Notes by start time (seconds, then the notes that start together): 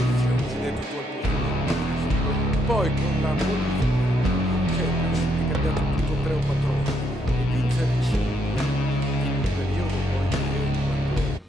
Already playing: B1 B2 C#3 G#3 D#4
0.38 C#1 C#2, ride
0.82 ride
1.24 C#1 C#2, kick, ride
1.67 E1 E2, snare, ride
2.10 C#1 C#2, kick, ride
2.53 kick, ride
2.97 ride
3.38 F#1 F#2, snare, ride
3.81 B1 B2, kick, ride
4.25 F#1 F#2, kick, ride
4.67 E1 E2, ride
5.14 snare
5.54 C#1 C#2, mid tom
5.77 floor tom
5.96 C#1 C#2 C#3 G#3 D#4, kick, ride
6.42 ride
6.84 C#1 C#2, ride
6.88 snare
7.26 B1 B2, kick, ride
7.71 ride
8.12 G#1 G#2, kick, ride
8.56 C#2 C#3, ride
8.60 snare
9.02 ride
9.43 F#1 F#2, kick, ride
9.89 ride
10.30 C#1 C#2, snare, ride
10.74 ride
11.17 C#1 C#2, kick, ride